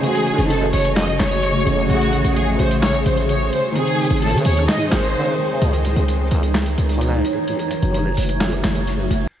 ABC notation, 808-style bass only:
X:1
M:4/4
L:1/16
Q:1/4=129
K:C#m
V:1 name="808-style bass" clef=bass
z3 F,,,3 F,,,4 F,,,4 F,,,2 | A,,,3 A,,,3 A,,,4 A,,,4 z2 | z3 G,,,2 D, D,,2 z2 G,,,2 z4 | C,,3 C,,3 C,,4 C,,4 z2 |
z3 F,,,3 F,,,4 F,,,4 F,,,2 |]